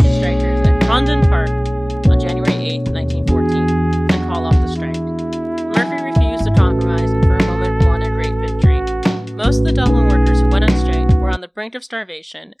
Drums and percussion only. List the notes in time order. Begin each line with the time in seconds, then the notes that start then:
0.23 closed hi-hat
0.40 closed hi-hat
0.64 kick, closed hi-hat
0.81 finger snap, snare, closed hi-hat
1.06 closed hi-hat
1.22 kick, closed hi-hat
1.47 closed hi-hat
1.66 closed hi-hat
1.90 closed hi-hat
2.04 kick, closed hi-hat
2.29 closed hi-hat
2.45 finger snap, snare, closed hi-hat
2.70 closed hi-hat
2.86 closed hi-hat
3.10 closed hi-hat
3.27 closed hi-hat
3.52 closed hi-hat
3.68 closed hi-hat
3.93 closed hi-hat
4.09 finger snap, snare, closed hi-hat
4.35 closed hi-hat
4.51 kick, snare, closed hi-hat
4.75 closed hi-hat
4.94 closed hi-hat
5.19 closed hi-hat
5.33 closed hi-hat
5.58 closed hi-hat
5.74 finger snap, snare, closed hi-hat
5.98 closed hi-hat
6.15 kick, closed hi-hat
6.39 closed hi-hat
6.57 kick, closed hi-hat
6.81 closed hi-hat
6.98 closed hi-hat
7.23 kick, closed hi-hat
7.40 finger snap, snare, closed hi-hat
7.65 closed hi-hat
7.80 kick, closed hi-hat
8.05 closed hi-hat
8.24 closed hi-hat
8.48 closed hi-hat
8.62 kick, closed hi-hat
8.87 closed hi-hat
9.03 finger snap, snare, closed hi-hat
9.27 closed hi-hat
9.44 closed hi-hat
9.68 closed hi-hat
9.86 closed hi-hat
10.10 closed hi-hat
10.26 closed hi-hat
10.51 closed hi-hat
10.68 finger snap, snare, closed hi-hat
10.93 closed hi-hat
11.09 kick, closed hi-hat
11.33 closed hi-hat